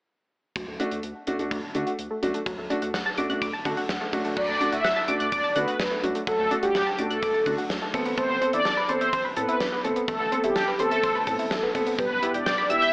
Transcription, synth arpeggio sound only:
0.56 F#3
0.68 A3
0.80 D4
0.92 F#4
1.03 F#5
1.15 A5
1.27 D6
1.51 D6
1.63 A5
1.75 F#5
1.87 F#4
2.11 A3
2.22 F#3
2.34 A3
2.46 F#3
2.58 A3
2.70 D4
2.82 F#4
2.94 F#5
3.06 A5
3.18 D6
3.30 F#6
3.42 D6
3.53 A5
3.65 F#5
3.77 F#4
4.01 A3
4.13 F#3
4.25 A3
4.37 F#3
4.49 A3
4.61 D4
4.73 F#4
4.84 F#5
4.96 A5
5.08 D6
5.20 F#6
5.32 D6
5.44 A5
5.56 F#5
5.68 F#4
5.91 A3
6.03 F#3
6.15 A3
6.27 F#3
6.39 A3
6.51 D4
6.63 F#4
6.75 F#5
6.87 A5
6.99 D6
7.10 F#6
7.22 D6
7.34 A5
7.46 F#5
7.58 F#4
7.82 A3
7.94 A3
8.06 B3
8.18 A3
8.30 B3
8.41 C4
8.53 E4
8.65 A4
8.77 B4
8.89 C5
9.01 E5
9.13 C5
9.25 B4
9.37 A4
9.49 E4
9.72 B3
9.84 A3
9.96 B3
10.08 A3
10.20 B3
10.32 C4
10.44 E4
10.56 A4
10.68 B4
10.80 C5
10.92 E5
11.03 C5
11.15 B4
11.27 A4
11.39 E4
11.63 B3
11.75 A3
11.87 B3
11.99 G3
12.11 B3
12.22 E4
12.34 G4
12.46 G5
12.58 B5
12.70 E6
12.82 G6

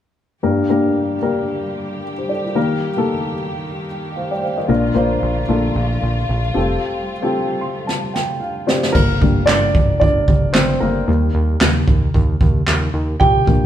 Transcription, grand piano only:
0.43 G2 A#3 D4 G4 A#4
0.69 A#3 D4 G4 A#4
1.22 A#3 D4 G4 A#4
2.18 G4 C5
2.29 A4 D5
2.44 F4 A#4
2.55 D#3 A#3 D#4 G4 A#4
2.97 A#3 D#4 G4 A4
4.16 C5 F5
4.31 D5 G5
4.42 C5 F5
4.57 A#4 D#5
4.68 A#2 A#3 D4 F4 A#4
4.94 A#3 D4 F4 C5
5.48 A#3 D4 F4 A4
6.54 C4 F4 G4 A4
7.22 C4 F4 G4 A4
7.61 C6
7.87 A5
8.14 G5
8.40 F5
8.67 C4 F4 G4 C5 D5
8.93 A#3 A#4
9.21 D3 G3 A#3
9.46 D4 D5
10.00 D4 D5
10.53 C4 C5
10.80 A#3 A#4
11.07 D#3 G3 A#3
13.20 G4 G5
13.46 D3 F3 A#3

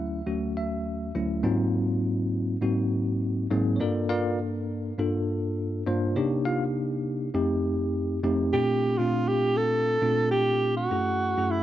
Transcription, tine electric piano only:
Already playing: D2 F#3 A3 C#4 E4 E5
0.26 D2 F#3 A3 C#4 F#4
0.57 E5
1.15 D2 F#3 A3 C#4 E4
1.43 G#2 F#3 A#3 C4 D#4 F4
2.62 G#2 F#3 A#3 C4 D#4 F#4
3.51 G#2 F#3 A#3 C4 D#4 G#4
3.76 G2 A#3 D4 C#5
3.80 F4 A4 A#4 D5
4.09 F4 A#4 D5 F5
4.98 G2 A#3 D4 F4 A4
5.86 G2 A#3 D4 F4 C5
6.16 C3 A#3 C#4 D4 D#4 G4 C#5
6.45 F4 F5
7.34 F2 A3 C4 D#4 G4
8.23 F2 A3 C4 D#4 G4
8.53 A#2 A3 C4 D4 F4
8.99 A#2 A3 C4 D4 F4
10.01 A#2 A3 C4 D4 F4
10.91 F#2 A3 C#4 E4 G#4
11.37 F#2 A3 C#4 E4 G#4

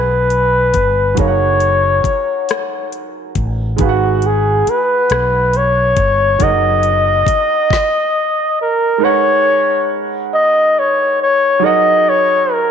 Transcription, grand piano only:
Already playing: G#3 D#4 G#4 B4 F#5
1.15 F#3 D#4 G#4
1.20 A#4 F5
1.27 F#5
3.76 G#3 D#4 G#4
3.81 B4 F5
3.89 F#5
6.39 F#3 D#4 G#4 A#4 F#5
8.98 G#3 D#4 A#4
9.03 B4 F#5
11.59 F#3 D#4 G#4
11.64 A#4 F#5

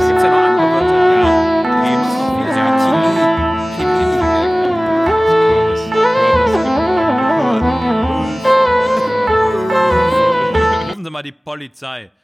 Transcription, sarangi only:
Already playing: F#4
0.58 E4
0.80 F#4
1.24 E4
1.66 B3
2.09 C4
2.46 E4
2.51 C4
2.93 E4
3.15 E4
3.79 F#4
4.21 E4
4.43 F#4
4.65 E4
5.08 A4
5.94 A4
6.04 B4
6.15 C5
6.36 B4
6.46 A4
6.56 E4
6.66 C4
6.78 E4
6.87 F#4
6.98 E4
7.09 B3
7.19 C4
7.30 E4
7.41 B3
7.52 A3
7.62 B3
7.71 C4
7.81 B3
7.91 A3
8.03 C4
8.45 C5
8.65 B4
8.87 C5
9.01 C5
9.07 B4
9.29 A4
9.72 C5
9.91 B4
10.10 C5
10.32 B4
10.54 A4

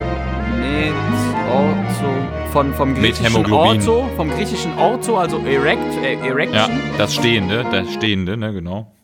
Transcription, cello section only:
Already playing: F3
0.76 F3
0.87 D#3
1.11 B3
1.35 A3
1.47 G3
1.83 F#3
1.96 F3
2.32 D#3
3.56 C#4
3.80 D#4
4.06 C#4
4.30 B3
4.54 A#3
4.79 G#3
5.03 F#3
5.27 G#3
5.51 A#3
5.74 B3
6.45 D#4
6.69 F4
6.93 D#4
7.16 D4
7.40 B3
7.63 A#3
7.87 G#3

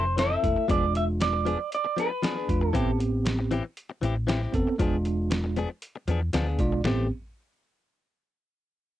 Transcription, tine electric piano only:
0.43 A3 E4 A4
0.68 G#3 D4 F4
2.49 G#3 D4 F4
2.74 B3 C4 G4
4.53 B3 C4 A4
4.78 G#3 D4 F4
6.34 F5
6.59 G#3 D4 F4 D5
6.85 B3 C4 G4

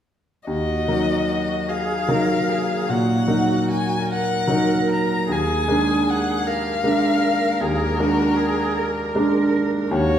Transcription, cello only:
0.47 F#4
1.68 G#4
2.11 A#4
2.49 G#4
2.89 F#4
4.06 A#4
5.31 G#4
6.47 A#4
7.61 G#4
7.98 F#4
8.36 G#4
8.77 A#4
9.91 F#4

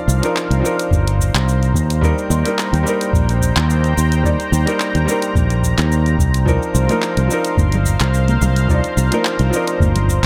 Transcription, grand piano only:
Already playing: F3 C4 D4 D#4 A#4 D5
0.22 F3 C4 D4 D#4 A#4
0.60 F3 C4 D4
0.65 D#4 A#4
2.01 G3 A#3 D4 D#4 A#4
2.44 G3 A#3 D4 D#4 A#4
2.83 G3 A#3 D4
2.88 D#4 A#4
4.23 G3 A#3 D4 D#4 D5
4.66 G3 A#3 D4 D#4 A#4
5.05 G3 A#3 D4
5.09 D#4 A#4
6.45 F3 C4 D4 D#4 A#4
6.88 F3 C4 D4 D#4 A#4
7.28 F3 C4 D4
7.32 D#4 A#4
8.68 F3 C4 D4 D#4 D5
9.11 F3 C4 D4 D#4 A#4
9.50 F3 C4 D4
9.55 D#4 A#4

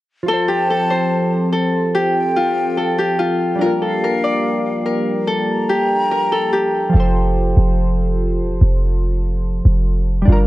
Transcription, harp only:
0.28 A4
0.48 G4
0.70 A4
0.90 C5
1.53 A4
1.95 G4
2.36 F4
2.77 A4
2.99 G4
3.19 F4
3.61 A#4
3.82 A4
4.04 A#4
4.24 D5
4.86 A#4
5.27 A4
5.69 G4
6.11 A#4
6.32 A4
6.53 G4

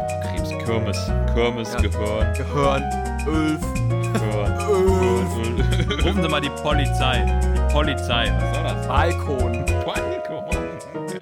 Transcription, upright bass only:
Already playing: F#2
0.37 F#2
1.08 B1
1.78 E2
2.21 E2
2.63 C2
3.33 F2
3.62 C2
3.75 A#1
4.46 F2
4.87 F2
5.58 A#1
5.86 C#2
6.00 D#2
6.71 A#1
7.13 C2
7.84 F2
8.12 C2
8.26 A#1
8.96 F2
9.39 F2
9.67 F2
9.96 F2
10.52 E2

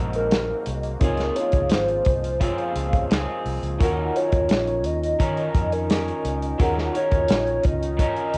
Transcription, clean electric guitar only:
Already playing: G#2 D#3 F#3 C4 D#4 A#4
1.01 G#3 F4 G#4
2.40 C#3 G#3 C4 F4 G#4
3.10 G#3 C4 F4 G#4
3.79 D#3 F#3 C#4
3.83 D#4 A#4
5.19 D#3 C#4 D#4 A#4
5.90 C#4 D#4 A#4
6.58 D#3 F#3 C#4 D#4 A#4
6.94 C#4 D#4 A#4
7.97 D#3 F#3 C#4 D#4
8.02 A#4

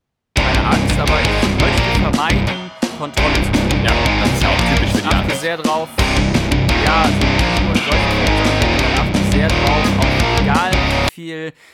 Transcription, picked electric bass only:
0.38 C1
0.54 C1
0.74 C1
0.90 C1
1.07 D#1
1.25 G#1
1.44 C1
1.60 C1
1.78 A#1
1.95 C1
2.30 C1
2.48 muted picked electric bass stroke
3.17 C1
3.35 C1
3.54 C1
3.71 C1
3.89 D#1
4.06 G#1
4.25 C1
4.42 C1
4.59 A#1
4.76 C1
5.11 C1
5.29 muted picked electric bass stroke
5.99 C1
6.17 C1
6.35 C1
6.52 C1
6.69 D#1
6.86 G#1
7.04 C1
7.21 C1
7.40 A#1
7.56 C1
7.92 C#1
8.27 G#1
8.62 D#1
8.79 C1
8.97 C1
9.12 C1
9.32 C1
9.50 D#1
9.67 G#1
9.85 C1
10.02 C1
10.20 A#1
10.37 C1
10.73 C#1

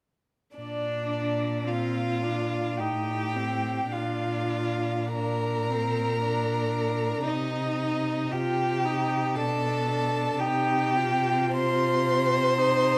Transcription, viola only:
0.56 D4
1.68 C4
2.23 D4
2.79 D#4
3.36 C4
3.93 D4
5.14 D4
5.70 C4
6.23 D4
7.29 D#4
8.32 F4
8.84 D#4
9.36 D4
9.88 D4
10.40 D#4
10.96 F4
12.57 D#4

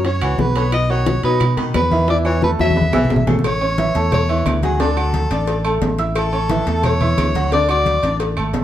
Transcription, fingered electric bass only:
Already playing: F#2
0.22 C#2
0.39 B1
1.24 B2
1.75 E2
2.60 E2
2.94 B1
3.11 A1
3.95 E2
4.46 D2
5.31 A1
5.82 A1
6.67 E2
7.18 D2
8.03 A1
8.37 G#1
8.54 A1

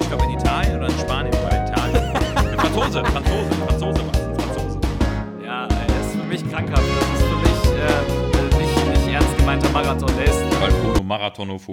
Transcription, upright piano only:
Already playing: B2
0.11 D#4 F#4 A#4 B4
0.32 D#4 F#4 A#4 C#5
0.64 D#4 F#4 A#4 C#5
0.98 D#4 F#4 A#4 C#5
1.20 D#4 F#4 A#4 B4
1.51 G#2 D#4 F#4 G#4 C5
1.85 D#4 F#4 G#4 A#4
2.07 D#4 F#4 G#4 A#4
2.38 D#4 F#4 G#4 C5
2.73 D#4 F#4 G#4 A#4
2.94 D#4 F#4 G#4 A#4
3.25 D#3 D#4 G4 A#4 C#5
3.60 D#4 G4 A#4 C#5
3.82 D#4 G4 A#4 C#5
4.13 D#4 G4 A#4 C#5
4.48 D#4 G4 A#4 C5
4.58 A#4 G5
4.83 C#4 A#4
5.00 G#2 C#4 F4 G#4 C#5
5.70 G#4 F5
5.88 G#2 D#4 F#4 G#4 C5
6.75 C#3 C#4 F4 G#4 C5
7.11 C#4 F4 G#4 C#5
7.46 C#4 F4 G#4 D#5
7.64 C#4 F4 G#4 B4
7.99 C#4 F4 G#4 C#5
8.33 C#4 F4 G#4 B4
8.52 C#3 C#4 D#4 F#4 A#4
8.86 C#4 D#4 F#4 C#5
9.20 C#4 D#4 F#4 A#4
9.39 C#4 D#4 F#4 C#5
9.73 C#4 D#4 F#4 A#4
10.07 C#4 D#4 F#4 A#4
10.26 D#3 C#4 D#4 F#4 A#4
10.61 C#4 D#4 F#4 C#5
10.95 C#4 D#4 F#4

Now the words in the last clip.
Ich glaube in Italien oder in Spanien, wo war der Italien? Ein Franzose, Franzose, ein Franzose war es, ein Franzose. Ja, er ist für mich krankhaft. Das ist für mich äh, äh, nicht, nicht ernst gemeinter Marathon. Der ist. Äh, Balkono, Marathonophobie.